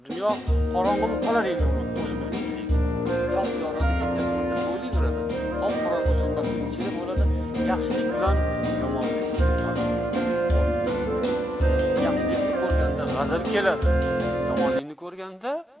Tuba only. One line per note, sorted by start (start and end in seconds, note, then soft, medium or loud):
0.48 1.20 D#2 medium
1.60 2.31 A#1 medium
2.69 3.42 A#1 medium
3.80 4.53 F2 medium
4.93 5.65 D#2 medium
6.05 6.77 A#1 medium
7.17 7.88 D#2 medium
8.26 8.99 A#1 medium
9.38 10.11 A#1 medium
10.49 11.21 G1 medium
11.60 12.32 G1 medium
12.70 13.43 F1 medium
13.83 14.55 F1 medium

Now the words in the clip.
Dunyo qorong'i bo'lib qoladi endi uni. O'zi bilmaydi lekin yop yorug'da ketyapman deb o'ylayveradi. Qop qorong'i zulmatning ichida bo'ladi. Yaxshilik bilan yomonlikning farqiga bormay qo'yadi. Yaxshilikni ko'rganda g'azab keladi. Yomonlikni ko'rganda